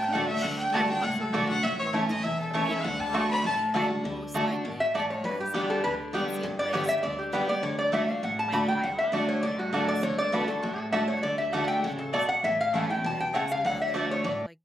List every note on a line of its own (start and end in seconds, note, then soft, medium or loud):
0.00 0.21 A1 medium
0.00 0.41 A2 medium
0.00 0.14 G5 medium
0.13 0.29 D3 medium
0.13 0.23 A3 loud
0.13 0.29 A3 medium
0.13 0.29 D4 loud
0.13 0.23 F#4 medium
0.13 0.27 F#4 loud
0.13 0.23 D5 loud
0.13 0.27 F#5 medium
0.13 0.23 A5 medium
0.28 0.44 D4 soft
0.28 0.43 F#4 medium
0.28 0.44 E5 loud
0.42 0.62 D2 loud
0.42 0.72 D3 medium
0.42 0.58 F#5 loud
0.58 0.75 G5 loud
0.73 0.99 D2 medium
0.73 0.89 D3 medium
0.73 0.83 A3 medium
0.73 0.89 A3 medium
0.73 0.89 D4 medium
0.73 0.83 F#4 loud
0.73 0.88 F#4 loud
0.73 0.83 D5 medium
0.73 0.89 A5 loud
0.73 0.83 A5 loud
0.89 1.04 D4 medium
0.89 1.03 F#4 medium
0.89 1.05 G5 loud
1.04 1.30 C#2 medium
1.04 1.61 A2 medium
1.04 1.19 F#5 medium
1.20 1.35 A4 medium
1.33 1.59 B1 medium
1.33 1.49 D3 medium
1.33 1.43 A3 medium
1.33 1.49 A3 loud
1.33 1.50 D4 medium
1.33 1.43 F#4 loud
1.33 1.48 F#4 loud
1.33 1.48 D5 medium
1.33 1.43 D5 medium
1.33 1.44 A5 loud
1.48 1.64 D4 soft
1.48 1.63 F#4 medium
1.48 1.65 F#5 loud
1.63 2.01 A1 medium
1.63 2.22 A2 medium
1.63 1.79 E5 loud
1.79 1.88 C#5 loud
1.93 2.09 E3 medium
1.93 2.03 A3 medium
1.93 2.09 A3 medium
1.93 2.09 C#4 loud
1.93 2.03 E4 loud
1.93 2.08 E4 loud
1.93 2.03 C#5 loud
1.93 2.03 A5 loud
2.09 2.24 C#4 soft
2.09 2.23 E4 medium
2.09 2.25 D#5 loud
2.23 2.61 E1 medium
2.23 2.82 E2 medium
2.23 2.39 E5 medium
2.40 2.56 A4 medium
2.53 2.69 E3 medium
2.53 2.63 A3 medium
2.53 2.69 A3 loud
2.53 2.69 C#4 medium
2.53 2.63 E4 medium
2.53 2.67 E4 loud
2.53 2.64 C#5 loud
2.53 2.72 C#5 medium
2.53 2.64 A5 loud
2.69 2.84 C#4 medium
2.69 2.83 E4 medium
2.69 2.85 E5 loud
2.84 3.22 D2 medium
2.84 3.12 D3 loud
2.84 3.02 F#5 medium
3.01 3.16 A5 loud
3.13 3.42 D3 medium
3.13 3.23 A3 medium
3.13 3.43 A3 medium
3.13 3.43 D4 medium
3.13 3.24 F#4 medium
3.13 3.43 F#4 loud
3.13 3.24 D5 medium
3.13 3.24 A5 loud
3.13 3.30 C#6 loud
3.31 3.44 B5 loud
3.44 3.82 A1 medium
3.44 4.01 A2 medium
3.44 3.55 A5 loud
3.74 3.89 D3 medium
3.74 3.83 A3 loud
3.74 3.89 A3 medium
3.74 3.90 D4 medium
3.74 3.84 F#4 loud
3.74 3.89 F#4 loud
3.74 3.84 D5 medium
3.74 3.84 A5 loud
3.90 4.05 D4 soft
3.90 4.04 F#4 medium
4.04 4.41 D2 medium
4.04 4.33 D3 medium
4.34 4.49 D3 medium
4.34 4.44 A3 medium
4.34 4.50 A3 medium
4.34 4.50 D4 medium
4.34 4.44 F#4 medium
4.34 4.48 F#4 loud
4.34 4.44 D5 medium
4.34 4.44 A5 loud
4.50 4.65 D4 soft
4.50 4.64 F#4 medium
4.64 5.01 A1 medium
4.64 4.93 B2 medium
4.80 4.94 E5 loud
4.94 5.23 A2 medium
4.94 5.04 A3 medium
4.94 5.04 F#4 medium
4.94 5.10 D5 medium
4.94 5.04 D5 loud
4.94 5.04 A5 medium
5.10 5.24 C#5 medium
5.24 5.61 G1 loud
5.24 5.81 G2 medium
5.24 5.40 B4 medium
5.40 5.54 G4 medium
5.54 5.82 D3 medium
5.54 5.83 G3 loud
5.54 5.63 B3 medium
5.54 5.83 B3 loud
5.54 5.69 F#4 medium
5.54 5.63 G4 medium
5.54 5.83 G4 loud
5.54 5.64 D5 loud
5.54 5.64 G5 loud
5.70 5.83 A4 medium
5.84 6.21 D2 medium
5.84 6.12 D3 medium
5.84 5.93 B4 medium
6.13 6.42 D3 medium
6.13 6.42 G3 medium
6.13 6.23 B3 medium
6.13 6.43 B3 medium
6.13 6.23 G4 medium
6.13 6.43 G4 loud
6.13 6.23 D5 loud
6.13 6.24 G5 loud
6.43 6.81 G1 loud
6.43 7.01 G2 medium
6.59 6.73 D5 loud
6.73 6.89 D3 loud
6.73 6.89 G3 loud
6.73 6.83 B3 medium
6.73 6.89 B3 loud
6.73 6.83 G4 medium
6.73 6.88 G4 medium
6.73 6.88 C#5 medium
6.73 6.83 D5 loud
6.73 6.83 G5 loud
6.89 7.04 B3 soft
6.89 7.03 G4 medium
6.89 7.02 E5 loud
7.03 7.40 D2 medium
7.03 7.31 D3 medium
7.03 7.18 D5 medium
7.19 7.33 G4 medium
7.33 7.48 D3 medium
7.33 7.48 G3 medium
7.33 7.42 B3 medium
7.33 7.49 B3 medium
7.33 7.43 G4 medium
7.33 7.47 G4 loud
7.33 7.48 B4 medium
7.33 7.43 D5 medium
7.33 7.43 G5 loud
7.48 7.64 B3 soft
7.48 7.63 G4 medium
7.48 7.63 D5 loud
7.63 8.00 D2 medium
7.63 7.91 D3 medium
7.63 7.78 C#5 medium
7.79 7.93 D5 loud
7.92 8.08 D3 medium
7.92 8.02 A3 medium
7.92 8.08 A3 medium
7.92 8.08 D4 medium
7.92 8.02 F#4 loud
7.92 8.07 F#4 medium
7.92 8.03 D5 medium
7.92 8.09 E5 medium
7.92 8.03 A5 medium
8.08 8.23 D4 medium
8.08 8.22 F#4 medium
8.08 8.23 F5 medium
8.23 8.60 A1 medium
8.23 8.80 A2 medium
8.23 8.39 F#5 medium
8.39 8.53 A5 loud
8.52 8.68 D3 medium
8.52 8.62 A3 medium
8.52 8.68 A3 medium
8.52 8.68 D4 medium
8.52 8.62 F#4 medium
8.52 8.67 F#4 loud
8.52 8.63 D5 medium
8.52 8.63 A5 medium
8.52 8.68 B5 loud
8.68 8.83 D4 soft
8.68 8.82 F#4 medium
8.68 8.83 G5 loud
8.83 9.20 D2 medium
8.83 9.11 D3 medium
8.83 8.98 F#5 medium
8.99 9.13 E5 loud
9.12 9.41 D3 loud
9.12 9.22 A3 medium
9.12 9.42 A3 loud
9.12 9.42 D4 loud
9.12 9.22 F#4 medium
9.12 9.42 F#4 loud
9.12 9.28 D5 medium
9.12 9.23 D5 medium
9.12 9.23 A5 loud
9.29 9.43 C#5 medium
9.42 9.80 A1 medium
9.42 10.00 A2 medium
9.42 9.58 D5 loud
9.59 9.73 F#4 medium
9.72 10.01 D3 medium
9.72 10.02 A3 medium
9.72 9.82 A3 medium
9.72 10.02 D4 medium
9.72 9.83 F#4 medium
9.72 10.02 F#4 medium
9.72 9.89 A4 medium
9.72 9.83 D5 medium
9.72 9.83 A5 loud
9.88 10.03 D5 loud
10.03 10.40 D2 loud
10.03 10.31 D3 medium
10.03 10.18 C#5 medium
10.18 10.33 D5 loud
10.32 10.48 D3 medium
10.32 10.42 A3 medium
10.32 10.48 A3 loud
10.32 10.48 D4 medium
10.32 10.42 F#4 medium
10.32 10.47 F#4 loud
10.32 10.47 B4 medium
10.32 10.43 D5 loud
10.32 10.43 A5 medium
10.48 10.63 D4 medium
10.48 10.62 F#4 medium
10.48 10.62 A4 medium
10.63 11.01 A1 medium
10.63 11.21 A2 medium
10.63 10.78 F#4 medium
10.78 10.87 A4 medium
10.92 11.08 D3 medium
10.92 11.02 A3 medium
10.92 11.08 A3 medium
10.92 11.08 D4 medium
10.92 11.02 F#4 loud
10.92 11.07 F#4 medium
10.92 11.03 D5 medium
10.92 11.08 E5 medium
10.92 11.03 A5 loud
11.08 11.24 D4 soft
11.08 11.23 F#4 medium
11.08 11.22 C#5 medium
11.23 11.61 D2 medium
11.23 11.52 D3 loud
11.23 11.38 D5 medium
11.38 11.52 E5 loud
11.53 11.82 D3 medium
11.53 11.62 A3 medium
11.53 11.82 A3 loud
11.53 11.83 D4 loud
11.53 11.62 F#4 medium
11.53 11.83 F#4 loud
11.53 11.63 D5 loud
11.53 11.67 F#5 medium
11.53 11.63 A5 loud
11.68 11.83 G5 loud
11.83 12.21 A1 medium
11.83 12.13 C#3 loud
11.83 11.98 F#5 loud
11.99 12.13 A4 medium
12.13 12.43 B2 medium
12.13 12.23 A3 medium
12.13 12.23 F#4 medium
12.13 12.29 D5 medium
12.13 12.23 D5 loud
12.13 12.23 A5 loud
12.29 12.43 F#5 loud
12.43 12.81 A1 medium
12.43 13.02 A2 medium
12.43 12.59 E5 medium
12.61 12.74 F5 loud
12.73 12.89 E3 medium
12.73 12.83 A3 medium
12.73 12.89 A3 medium
12.73 12.90 C#4 medium
12.73 12.83 E4 medium
12.73 12.88 E4 loud
12.73 12.83 C#5 medium
12.73 12.90 F#5 medium
12.73 12.83 A5 medium
12.89 13.04 C#4 medium
12.89 13.04 E4 medium
12.89 13.04 G5 medium
13.04 13.42 E1 medium
13.04 13.33 B2 medium
13.04 13.20 A5 loud
13.20 13.34 G5 loud
13.34 13.64 C#3 medium
13.34 13.43 A3 medium
13.34 13.44 E4 medium
13.34 13.44 C#5 medium
13.34 13.50 F#5 medium
13.34 13.44 A5 loud
13.52 13.65 F5 loud
13.65 14.02 D2 medium
13.65 13.93 D3 medium
13.65 13.80 F#5 loud
13.82 13.95 E5 medium
13.94 14.23 D3 medium
13.94 14.04 A3 medium
13.94 14.24 A3 medium
13.94 14.24 D4 medium
13.94 14.04 F#4 medium
13.94 14.24 F#4 medium
13.94 14.04 D5 loud
13.94 14.11 D5 medium
13.94 14.04 A5 loud
14.11 14.26 C#5 medium
14.24 14.47 A1 medium
14.24 14.47 A2 loud
14.24 14.47 D5 loud